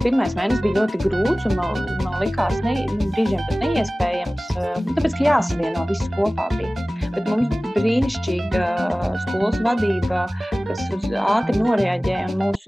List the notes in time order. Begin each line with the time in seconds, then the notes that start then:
0.00 C4, kick, cross-stick, closed hi-hat, low agogo, shekere
0.13 F5, shekere
0.25 E1 E4, closed hi-hat, shekere
0.37 E5, closed hi-hat, shekere
0.50 F#1 A3 F#4, kick, cross-stick, closed hi-hat, low agogo, shekere
0.63 C5
0.75 C4 F#5, closed hi-hat, shekere
0.88 cross-stick, closed hi-hat, low agogo
1.00 F#1 D4, kick, closed hi-hat, shekere
1.13 F#5
1.25 C2 C4 F#5, cross-stick, closed hi-hat, low agogo, shekere
1.38 F#5, closed hi-hat
1.50 C2 D4 F#4, kick, closed hi-hat, shekere
1.62 C2 C5, cross-stick, low agogo, shekere
1.75 C4 F#5, closed hi-hat, shekere
1.87 C2 F#5, closed hi-hat
1.99 F#1 C4, kick, cross-stick, closed hi-hat, low agogo, shekere
2.12 F#5, shekere
2.25 F#1 E4, closed hi-hat, shekere
2.38 D5, closed hi-hat, shekere
2.50 G1 A#3 G4, kick, cross-stick, closed hi-hat, low agogo, shekere
2.63 A#4, shekere
2.75 C4 G5, closed hi-hat, shekere
2.88 cross-stick, closed hi-hat, low agogo, shekere
3.00 E2 D4, kick, closed hi-hat, shekere
3.14 G5
3.25 G1 C4, muted clean electric guitar stroke, closed hi-hat, low agogo, shekere
3.38 G5, closed hi-hat, shekere
3.50 G1 D4 G4, kick, closed hi-hat, shekere
3.63 G1 A#4, cross-stick, low agogo, shekere
3.75 A#3 G5, closed hi-hat, shekere
3.88 G5, closed hi-hat
4.00 A#3, kick, cross-stick, closed hi-hat, low agogo, shekere
4.13 G5, shekere
4.25 C2 D4, closed hi-hat, shekere
4.38 F5, closed hi-hat, shekere
4.50 F2, muted nylon-string guitar stroke, muted clean electric guitar stroke, kick, cross-stick, low agogo, shekere
4.63 A4
4.75 F3 A3, muted clean electric guitar stroke, closed hi-hat, shekere
4.87 F2, cross-stick, low agogo, shekere
4.99 D4, kick, shekere
5.13 F5, shekere
5.24 C4 F5, cross-stick, closed hi-hat, low agogo, shekere
5.38 F3 F5
5.49 F4, muted nylon-string guitar stroke, kick, shekere
5.62 A4, cross-stick, low agogo, shekere
5.75 F2 C4 F5, closed hi-hat, shekere
5.88 F5
6.00 C4, kick, cross-stick, low agogo, shekere
6.12 F5
6.25 E2 E4, closed hi-hat, shekere
6.38 E5, shekere
6.50 C2 A3 F4, kick, cross-stick, low agogo, shekere
6.63 A4, shekere
6.76 E2 C4 F5, closed hi-hat, shekere
6.88 F3, cross-stick, low agogo, shekere
7.01 D4, kick, shekere
7.14 F5, shekere
7.26 C4 F5, closed hi-hat, low agogo, shekere
7.38 D3 F5
7.51 E4 F4, kick, shekere
7.64 A4, cross-stick, low agogo, shekere
7.76 A2 C4 F5, closed hi-hat, shekere
7.89 F5
8.02 C4, kick, cross-stick, low agogo, shekere
8.15 F2 F5
8.27 E4, closed hi-hat, shekere
8.39 E5, shekere
8.51 F#2 A3 F#4, kick, cross-stick, low agogo, shekere
8.64 C5, shekere
8.77 F#3 C4 F#5, closed hi-hat, shekere
8.90 F#2, cross-stick, low agogo, shekere
9.02 D4, kick, shekere
9.15 F#5, shekere
9.27 C4 F#5, cross-stick, closed hi-hat, low agogo, shekere
9.40 F#3 F#5
9.53 D4 F#4, kick, shekere
9.65 C5, cross-stick, low agogo, shekere
9.77 F#2 C4 F#5, closed hi-hat, shekere
9.90 F#5
10.02 C4, kick, cross-stick, low agogo, shekere
10.16 F#5
10.27 F#2, closed hi-hat, shekere
10.40 D5, shekere
10.52 G2 A#3 G4, kick, cross-stick, low agogo, shekere
10.66 A#4
10.77 F2 C4 G5, closed hi-hat, shekere
10.91 G3, cross-stick, low agogo, shekere
11.03 D4, kick, shekere
11.15 G5, shekere
11.28 A#3 G5, closed hi-hat, low agogo, shekere
11.40 E3 G5, shekere
11.52 D4 G4, kick, shekere
11.65 A#4, cross-stick, low agogo, shekere
11.77 C3 A#3 G5, closed hi-hat, shekere
11.91 shekere
12.04 A#3, kick, cross-stick, low agogo, shekere
12.15 G2 G5, shekere
12.28 D4, closed hi-hat, shekere
12.41 F5, shekere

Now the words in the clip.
pirmais mēnesis bija ļoti grūts, un man, man likās, ne, nu, brīžiem pat neiespējams, nu, tāpēc, ka jāsavieno viss kopā bija. Bet mums brīnišķīga skolas vadība, kas uz ātri noreaģēja un mūs